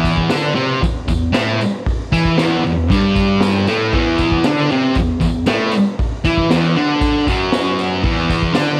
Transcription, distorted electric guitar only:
Already playing: E2 E3
0.30 D3 D4
0.55 C3 C4
0.82 E2
1.08 E2
1.32 A2 A3
2.13 E3 E4
2.38 E2 E3
2.65 E2
2.90 G2 G3
3.68 A2 A3
3.93 E2 E3
4.44 D3 D4
4.71 C3 C4
4.96 E2
5.21 E2
5.47 A2 A3
6.24 E3 E4
6.49 E2 E3
6.76 D3 D4
7.28 F#2 F#3
8.04 E2 E3
8.53 D3 D4

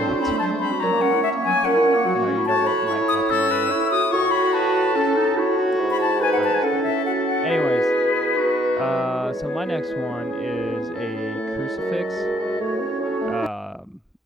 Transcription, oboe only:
Already playing: C5
0.83 C#5
2.47 C#5
3.30 A4
3.51 B4
3.71 C#5
4.13 C#5
4.54 B4
4.96 A4
5.38 C#5
6.21 B4
6.64 A4
7.50 G#4
8.37 F#4
9.45 G#4
9.88 G#4
10.30 G#4
10.73 G#4
10.94 A4
11.15 A4
11.58 A4
11.78 A4
11.99 A4
12.40 A4
12.61 C#5
13.02 C#5

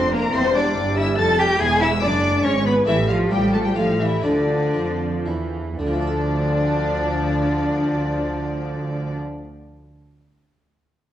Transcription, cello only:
Already playing: C4
0.13 A#3
0.33 C4
0.54 D4
0.97 E4
1.17 A4
1.38 G4
1.60 G#4
1.81 E4
2.02 D4
2.44 C#4
2.65 B3
2.86 E3
3.09 F3
3.32 G3
3.54 A3
3.66 G3
3.77 F3
4.00 E3
4.24 D3
5.80 D4

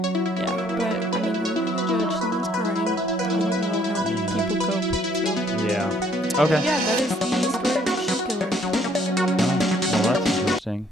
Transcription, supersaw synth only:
0.04 C#5
0.15 E4
0.26 E4
0.36 E4
0.47 C#5
0.58 E4
0.69 E4
0.80 B4
0.91 E4
1.02 E4
1.13 B4
1.23 E4
1.34 E4
1.45 C#5
1.56 E4
1.67 E4
1.78 B4
1.89 E4
2.00 E4
2.10 E4
2.21 B4
2.32 E4
2.43 E4
2.54 B4
2.65 E4
2.76 E4
2.86 B4
2.97 E4
3.08 E4
3.19 B4
3.30 E4
3.41 E4
3.52 B4
3.63 E4
3.73 E4
3.84 E4
3.95 B4
4.06 E4
4.17 E4
4.28 B4
4.39 E4
4.49 E4
4.60 B4
4.71 E4
4.82 E4
4.93 B4
5.04 E4
5.15 E4
5.26 G#4
5.36 B3
5.47 B3
5.58 B3
5.69 G#4
5.80 B3
5.91 B3
6.02 F#4
6.13 B3
6.23 B3
6.34 B4
6.45 B3
6.56 B3
6.67 B4
6.78 B3
6.89 B3
7.00 C#5
7.10 F#4
7.21 F#4
7.32 F#4
7.43 C#5
7.54 F#4
7.65 F#4
7.76 B4
7.86 F#4
7.97 F#4
8.08 B4
8.19 F#4
8.30 F#4
8.41 C#5
8.52 F#4
8.63 F#4
8.73 A#4
8.84 C#4
8.95 C#4
9.06 C#4
9.17 A#4
9.28 C#4
9.39 C#4
9.50 F#4
9.60 C#4
9.71 C#4
9.82 F#4
9.93 C#4
10.04 C#4
10.15 A#4
10.26 C#4
10.37 C#4
10.47 B4

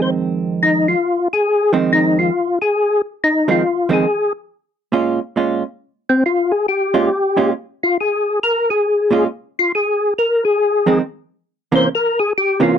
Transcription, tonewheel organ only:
0.02 C5
0.63 D#4
0.88 F4
1.33 G#4
1.93 D#4
2.19 F4
2.62 G#4
3.24 D#4
3.51 F4
3.93 G#4
6.09 C4
6.26 F4
6.52 G#4
6.68 G4
7.83 F4
8.01 G#4
8.43 A#4
8.70 G#4
9.59 F4
9.75 G#4
10.18 A#4
10.45 G#4
11.75 C5
11.95 A#4
12.19 G#4
12.38 G4
12.63 F4

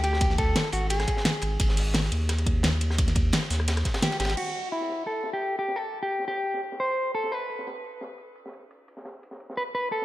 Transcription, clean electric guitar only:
0.04 G4
0.38 A4
0.73 F#4
0.90 G#4
4.03 G4
4.20 G4
4.37 F#4
4.72 E4
5.07 A4
5.33 G4
5.59 G4
5.76 A4
6.03 G4
6.28 G4
6.80 C5
7.15 A4
7.32 B4
9.57 B4
9.75 B4
9.92 A4

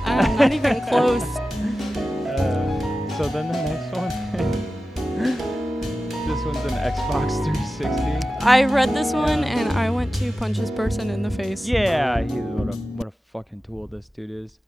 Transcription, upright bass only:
Already playing: F#1
0.21 G#1
0.65 A#1
1.08 B1
1.51 C#2
1.94 D#2
2.37 F#2
2.80 G#2
3.23 A#2
3.65 B2
4.09 G#2
4.53 F#2
4.95 E2
5.39 D#2
5.81 A#1
6.25 B1
6.68 F#1
7.11 G#1
7.54 A#1
7.97 B1
8.26 muted upright bass stroke
8.40 C#2
8.83 D#2
9.26 E2
9.69 F#2
10.14 G#2
10.86 G#2
11.28 F#2
11.72 A#2
11.87 B2
12.15 C#3
12.58 A#2

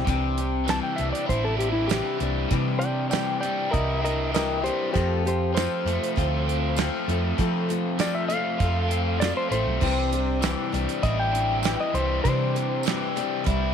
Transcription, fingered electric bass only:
0.08 C2
0.99 C2
1.29 A1
2.20 C2
2.52 C3
3.74 C2
4.95 F2
5.85 F2
6.18 D2
7.08 F2
7.39 F3
8.60 F2
9.51 A1
9.67 B1
9.82 C2
10.73 C2
11.04 A1
11.94 C2
12.25 C3
13.47 C2

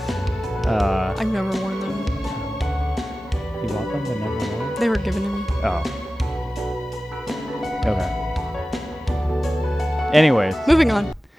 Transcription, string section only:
Already playing: A4 A5
0.80 C#5 C#6
3.33 B4 B5
5.12 C#5 C#6
6.20 B4 B5
9.07 A4 A5
10.88 F#4 F#5

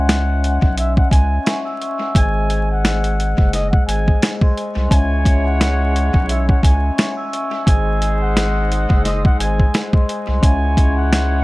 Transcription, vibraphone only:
Already playing: C#4 C#5 D#5 E5 G#5 C6
1.44 E5 C#6
1.65 G#5 E6
1.81 E5 C#6
2.01 G#5 E6
2.14 G#3 G#4 C5
2.18 D#5
3.88 G#3 G#4 C5 D#5
4.42 D#5 C6
4.57 C5 G#5
4.79 D#5 C6
4.88 C#4 C#5 E5
4.93 F#5
4.99 G#5
6.96 E5 C#6
7.17 G#5 E6
7.33 E5 C#6
7.53 G#5
7.65 G#3 G#4 C5
7.69 D#5
9.39 G#3 G#4 C5 D#5
9.94 D#5 C6
10.09 C5 G#5
10.30 D#5 C6
10.40 C#4 C#5 E5
10.45 F#5
10.51 G#5

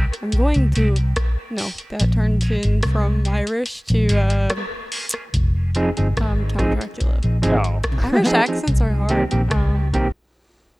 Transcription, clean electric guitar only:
0.75 D#3 G#3 C4 G4
1.58 D#3 G#3 C4 G4
1.80 D#3 G#3 C4 G4
2.42 F3 A#3 C#4 G#4
2.64 F3 A#3 C#4 G#4
3.25 F3 A#3 C#4 G#4
4.09 F3 A#3 C#4 G#4
4.31 F3 A#3 C#4 G#4
4.92 F3 A#3 C#4 G#4
5.14 F3 A#3 C#4 G#4
5.76 F3 C4 D#4 G#4
5.97 F3 C4 D#4 G#4
6.59 F3 C4 D#4 G#4
7.42 F3 C4 D#4 G#4
8.26 F3 C4 D#4 G#4
8.48 F3 C4 D#4 G#4
9.09 D#3 A#3 C4 G4
9.31 D#3 A#3 C4 G4
9.93 D#3 A#3 C4 G4

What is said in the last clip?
I'm going to. No, that turned in from Irish to um, um, Count Dracula. Oh. Irish accents are hard. Um,